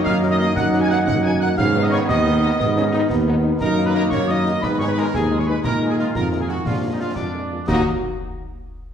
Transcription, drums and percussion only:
0.06 concert bass drum, snare
0.23 snare
0.40 snare
0.56 concert bass drum, snare
0.73 snare
0.91 snare
1.08 concert bass drum, snare
1.58 concert bass drum, snare, crash
1.92 snare
2.09 concert bass drum, snare
2.26 snare
2.43 snare
2.60 concert bass drum, snare
2.77 snare
2.93 snare
3.10 concert bass drum, snare
3.61 concert bass drum, snare, crash
3.95 snare
4.11 concert bass drum, snare
4.29 snare
4.46 snare
4.63 concert bass drum, snare
4.80 snare
4.98 snare
5.14 concert bass drum, snare
5.64 concert bass drum, snare, crash
5.99 snare
6.15 concert bass drum, snare
6.32 snare
6.49 snare
6.65 concert bass drum, snare
7.16 concert bass drum, snare
7.68 concert bass drum, snare, crash

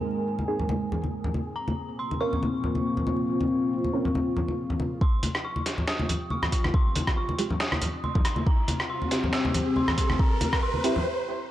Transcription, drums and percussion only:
0.39 high conga
0.60 low conga
0.69 high conga
0.92 low conga
1.04 high conga
1.24 low conga
1.34 high conga
1.68 high conga
2.11 high conga
2.33 low conga
2.43 high conga
2.64 low conga
2.75 high conga
2.97 low conga
3.07 high conga
3.41 high conga
3.84 high conga
4.05 low conga
4.15 high conga
4.37 low conga
4.48 high conga
4.70 low conga
4.80 high conga
5.01 kick
5.23 closed hi-hat, high conga
5.35 cross-stick
5.56 high conga
5.66 snare, closed hi-hat
5.78 low conga
5.88 snare
5.99 high conga
6.09 closed hi-hat, low conga
6.30 high conga
6.42 cross-stick, low conga
6.52 kick, closed hi-hat
6.64 cross-stick, high conga
6.74 kick
6.95 closed hi-hat, high conga
7.07 kick, cross-stick
7.29 high conga
7.39 closed hi-hat
7.50 low conga
7.60 snare
7.72 cross-stick, high conga
7.82 closed hi-hat, low conga
8.04 high conga
8.15 kick, low conga
8.25 cross-stick, closed hi-hat
8.36 high conga
8.47 kick
8.68 closed hi-hat, high conga
8.80 cross-stick
9.02 high conga
9.11 snare, closed hi-hat
9.24 low conga
9.33 snare
9.45 high conga
9.54 closed hi-hat, low conga
9.76 high conga
9.88 cross-stick, low conga
9.98 kick, closed hi-hat
10.10 cross-stick, high conga
10.19 kick
10.41 closed hi-hat, high conga
10.53 kick, cross-stick
10.74 high conga
10.84 closed hi-hat
10.96 low conga

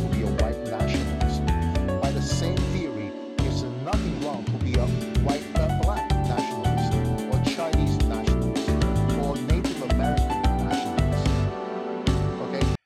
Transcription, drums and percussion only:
0.13 closed hi-hat
0.26 closed hi-hat
0.39 kick, closed hi-hat
0.52 closed hi-hat
0.66 closed hi-hat
0.80 closed hi-hat
0.94 snare
1.07 closed hi-hat
1.21 kick, open hi-hat
1.34 closed hi-hat
1.48 kick, closed hi-hat
1.62 closed hi-hat
1.75 kick, closed hi-hat
1.89 closed hi-hat
2.03 snare
2.16 closed hi-hat
2.30 closed hi-hat
2.43 closed hi-hat
2.57 kick, snare, crash
3.39 kick, snare
3.93 kick, snare, crash
4.21 snare
4.34 high tom
4.47 mid tom
4.61 floor tom
4.74 kick, crash
4.88 closed hi-hat
5.01 closed hi-hat
5.15 kick, closed hi-hat
5.29 snare
5.41 closed hi-hat
5.56 kick, closed hi-hat
5.69 closed hi-hat
5.83 kick, closed hi-hat
5.97 closed hi-hat
6.10 kick, closed hi-hat
6.24 snare, closed hi-hat
6.38 snare
6.51 closed hi-hat
6.64 closed hi-hat
6.78 closed hi-hat
6.91 closed hi-hat
7.05 closed hi-hat
7.18 closed hi-hat
7.32 closed hi-hat
7.46 snare
7.59 closed hi-hat
7.73 kick, closed hi-hat
7.87 closed hi-hat
8.00 kick, closed hi-hat
8.14 closed hi-hat
8.27 kick, closed hi-hat
8.42 closed hi-hat
8.56 snare
8.68 closed hi-hat
8.82 kick, closed hi-hat
8.96 closed hi-hat
9.10 closed hi-hat
9.23 closed hi-hat
9.36 closed hi-hat
9.50 kick, closed hi-hat
9.64 snare
9.76 closed hi-hat
9.90 kick, closed hi-hat
10.04 closed hi-hat
10.17 kick, closed hi-hat
10.31 closed hi-hat
10.44 kick, closed hi-hat
10.59 closed hi-hat
10.72 snare
10.85 closed hi-hat
10.99 kick, closed hi-hat
11.12 closed hi-hat
11.26 kick, snare, crash
12.07 kick, snare
12.61 kick, snare, crash

